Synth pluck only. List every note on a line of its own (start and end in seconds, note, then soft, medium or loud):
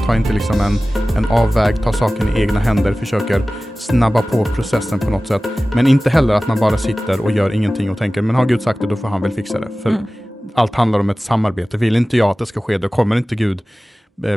0.53 0.74 A3 medium
0.53 0.74 E4 medium
0.53 0.74 F4 medium
0.53 0.74 C5 loud
0.95 1.16 A3 medium
0.95 1.16 E4 medium
0.95 1.16 F4 medium
0.95 1.16 C5 medium
1.65 1.86 A3 medium
1.65 1.86 E4 medium
1.65 1.86 F4 medium
1.65 1.86 C5 loud
2.08 2.28 A3 medium
2.08 2.28 E4 medium
2.08 2.28 F4 medium
2.08 2.29 C5 medium
2.35 2.56 A3 medium
2.35 2.56 E4 medium
2.35 2.56 F4 medium
2.35 2.56 C5 medium
2.77 2.98 A#3 medium
2.77 2.98 D4 medium
2.77 2.98 F4 medium
2.77 2.99 C5 loud
3.19 3.40 A#3 medium
3.19 3.40 D4 medium
3.19 3.41 F4 medium
3.19 3.41 C5 medium
3.89 4.10 G3 medium
3.89 4.10 D4 medium
3.89 4.11 E4 medium
3.89 4.11 C5 loud
4.32 4.52 G3 medium
4.32 4.53 D4 medium
4.32 4.53 E4 medium
4.32 4.53 C5 medium
4.73 4.94 G3 medium
4.73 4.95 D4 medium
4.73 4.95 E4 medium
4.73 4.95 C5 medium
5.01 5.23 A3 medium
5.01 5.23 E4 medium
5.01 5.23 F4 medium
5.01 5.23 C5 loud
5.44 5.65 A3 medium
5.44 5.65 E4 medium
5.44 5.65 F4 medium
5.44 5.65 C5 medium
6.13 6.35 A3 medium
6.13 6.35 E4 medium
6.13 6.35 F4 medium
6.13 6.35 C5 loud
6.56 6.77 A3 medium
6.56 6.77 E4 medium
6.56 6.77 F4 medium
6.56 6.77 C5 medium
6.84 7.05 A3 medium
6.84 7.05 E4 medium
6.84 7.05 F4 medium
6.84 7.05 C5 medium
7.25 7.47 A#3 medium
7.25 7.47 D4 medium
7.25 7.47 F4 medium
7.25 7.47 C5 loud
7.68 7.89 A#3 medium
7.68 7.89 D4 medium
7.68 7.89 F4 medium
7.68 7.89 C5 medium
8.37 8.59 G3 medium
8.37 8.59 D4 medium
8.37 8.59 E4 medium
8.37 8.59 C5 loud
8.80 9.01 G3 medium
8.80 9.01 D4 medium
8.80 9.01 E4 medium
8.80 9.01 C5 medium
9.22 9.43 G3 medium
9.22 9.43 D4 medium
9.22 9.43 E4 medium
9.22 9.43 C5 medium
9.50 12.60 A3 medium
9.50 12.60 E4 medium
9.50 12.61 F4 medium
9.50 12.61 C5 medium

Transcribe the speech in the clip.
tar inte liksom en, en avväg, tar saken i egna händer, försöker snabba på processen på något sätt. Men inte heller att man bara sitter och gör ingenting och tänker, men har Gud sagt det, då får han väl fixa det. För allt handlar om ett samarbete. Vill inte jag att det ska ske, då kommer inte Gud eh,